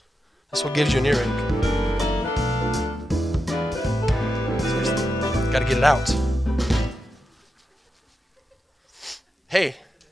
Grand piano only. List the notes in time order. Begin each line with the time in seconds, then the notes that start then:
1.49 G3 A#3 D4 E4
2.61 A3 B3 D4 F4
3.11 G#3 B3 D4 E4
4.47 G3 B3 C4 E4
4.84 G3 A3 C4 E4
5.34 G3 B3 C4 E4
6.09 G3 B3 C4 E4
6.70 G3 B3 C4 E4